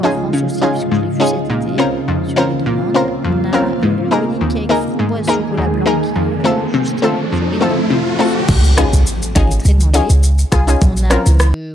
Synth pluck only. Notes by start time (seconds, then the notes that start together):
Already playing: G#2
0.03 C#4 D#4 F4 G#4
0.33 C#3
0.61 C#4 D#4 F4 G#4
0.91 G#2
1.20 C#4 D#4 F4 G#4
1.50 A#2
1.78 C4 C#4 F4 A#4
2.08 F2
2.36 C4 C#4 F4 A#4
2.66 A#2
2.94 C4 C#4 F4 A#4
3.24 F2
3.53 C4 C#4 F4 A#4
3.83 G#2
4.11 A#3 D#4 G#4 A#4
4.41 D#2
4.69 A#3 D#4 G#4 A#4
4.99 G#2
5.27 A#3 D#4 G#4 A#4
5.57 D#2
5.86 A#3 D#4 G#4 A#4
6.16 F2
6.44 A3 C4 F4 A4
6.74 C3
7.02 A3 C4 F4 A4
7.32 F2
7.60 A3 C4 F4 A4
7.90 C3
8.19 A3 C4 F4 A4
8.77 C#4 D#4 F4 G#4
9.35 C#4 D#4 F4 G#4
9.93 C#4 D#4 F4 G#4
10.52 F4 G#4
10.67 C#4 D#4 F4 G#4
11.10 C4 C#4 F4 A#4